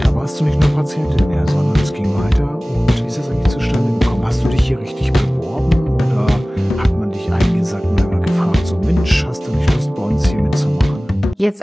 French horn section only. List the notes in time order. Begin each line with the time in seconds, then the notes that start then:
Already playing: F3 D4
0.04 C4 A4
2.31 A#3 D4 A4
4.59 E3 C4 G4
6.85 F3 A3 D4
9.11 F3 C4 D4 A4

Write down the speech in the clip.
da warst du nicht nur Patientin mehr, sondern es ging weiter. Und wie ist das eigentlich zustande gekommen? Hast du dich hier richtig beworben oder hat man dich eingesackt und einfach gefragt, so Mensch, hast du nicht Lust bei uns hier mitzumachen? Jetzt